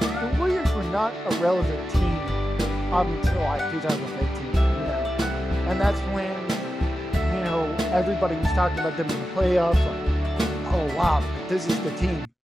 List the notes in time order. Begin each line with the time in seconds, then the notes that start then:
Already playing: D2 F#4 D5 E5 A5
0.00 D3 A3 D4 E4 F#4 A4 F#5, snare, closed hi-hat
0.32 D3 A3 D4 F#4, kick
0.48 A3 D4 F#4 E5
0.65 D2 A3 E4 F#4 A4 D5, kick, closed hi-hat
0.81 A3 D4 F#4, snare
0.96 D3 A3 D4 E4 F#4 A4
1.13 A3 D4 F#4
1.29 D3 A3 D4 E4 F#4 A4, snare, closed hi-hat
1.60 D3 A3 D4 E4 F#4 A4, kick
1.78 A3 D4 F#4
1.93 G1 G2 D3 G3 B3 D4 G4 B4 D5 B5 D6, kick, closed hi-hat
1.97 G4
2.11 G3 B3 D4 G4
2.26 G1 G3 B3 D4 G4 B4 D5
2.59 G2 D3 G3 B3 D4 G4 B4, snare, closed hi-hat
2.91 G3 B3 D4 G4
3.07 G3 B3 D4 G4
3.24 G1 G3 D4 G4 B4 G5, kick, closed hi-hat
3.39 G3 B3 D4 G4
3.55 G3 B3 D4 G4 B4 F#5
3.72 G3 B3 D4 G4
3.87 G2 D3 G3 B3 D4 G4 B4, snare, closed hi-hat
4.06 snare
4.20 G3 B3 D4 G4 B4, kick
4.37 G3 B3 D4 G4
4.52 C2 C3 E3 G3 C4 E4 G4 A4 C5 E5 A5 E6, kick, closed hi-hat
4.69 G3 E4 G4
4.85 C2 E3 G3 C4 E4 G4 A4
4.90 G3
5.05 D5
5.18 C3 E3 G3 C4 E4 G4 A4 F#5, snare, closed hi-hat
5.50 E3 G3 E4 G4, kick
5.67 G3 E4 G4 E5
5.82 C2 G3 C4 E4 A4 D5, kick, closed hi-hat
5.99 G3 E4 G4
6.15 E3 G3 C4 E4 G4 A4
6.32 G3 E4 G4
6.48 C3 E3 G3 C4 E4 G4 A4, snare, closed hi-hat
6.80 E3 G3 C4 E4 G4 A4, kick
6.96 G3 E4 G4
7.12 D2 D3 F#3 A3 D4 E4 F#4 A4 D5 E5, kick, closed hi-hat
7.29 A3 D4 F#4
7.45 D2 F#3 A3 D4 F#4 A4 E5
7.49 E4
7.77 D3 F#3 A3 D4 E4 F#4 A4, snare, closed hi-hat
8.09 F#3 A3 D4 F#4
8.26 A3 D4 F#4
8.42 D2 A3 E4 F#4 A4 A5, kick, closed hi-hat
8.58 A3 D4 F#4
8.75 F#3 A3 D4 E4 F#4 A4 F#5
8.91 A3 D4 F#4
9.07 D3 F#3 A3 D4 E4 F#4 A4, snare, closed hi-hat
9.39 F#3 A3 E4 F#4 A4, kick
9.43 D4 F#4
9.57 A3 D4 F#4
9.72 D2 D3 F#3 A3 E4 F#4 A4, kick, closed hi-hat
9.76 D4 F#4 E5
9.90 A3 D4 F#4
10.05 D2 F#3 A3 D4 E4 F#4 A4
10.09 F#4
10.25 D5
10.36 D3 F#3 A3 E4 F#4 A4, snare, closed hi-hat
10.41 D4 F#4 F#5
10.71 F#3 A3 D4 F#4, kick
10.87 A3 D4 F#4 E5, snare
11.02 D2 A3 E4 F#4 A4 D5, kick, closed hi-hat
11.20 A3 D4 F#4, snare
11.36 F#3 A3 D4 E4 F#4 A4
11.52 A3 D4 F#4
11.67 D3 F#3 A3 D4 E4 F#4 A4, snare, closed hi-hat
11.71 F#4
11.86 snare
12.01 F#3 A3 D4 E4 F#4 A4, kick
12.18 A3 D4 F#4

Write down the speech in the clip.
the Warriors were not a relevant team up until like 2015, you know, and that's when, you know, everybody was talking about them in the playoffs, like, oh wow, like this is the team.